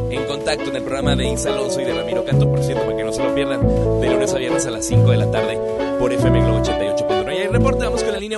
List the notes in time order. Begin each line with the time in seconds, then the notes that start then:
Already playing: B3 E4 C#5
0.15 A3 E4 A4 C#5
0.58 C#4 E4 A4 C#5
1.02 B1 B2 B3 D5
1.24 A3
1.46 G#3 E4 G#4 D5
1.68 F#3
1.89 E3 E4 G#4 D5
2.11 F#3
2.32 C#2 C#3 B3 E4 C#5
2.75 A3 E4 A4 C#5
3.19 C#4 E4 A4 C#5
3.62 A1 A2 B3
3.85 A3
4.06 G#3 E4 A4 C#5
4.27 F#3
4.50 E3 E4 A4 C#5
4.92 A1 A2 B3 F#4 C#5
5.36 A3 F#4 A4 C#5
5.78 C#4 F#4 A4 C#5
6.21 B1 B2 E4 D5
6.65 D4 F#4 D5
7.09 F#4 D5
7.31 F#3
7.52 A1 A2 B3 F#4 C#5
7.96 A3 F#4 A4 C#5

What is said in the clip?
en contacto en el programa de Isa Alonso y de Ramiro Canto, por cierto, para que no se lo pierdan, de lunes a viernes a las 5 de la tarde por FM Globo 88.1. Y hay reporte, vamos con la línea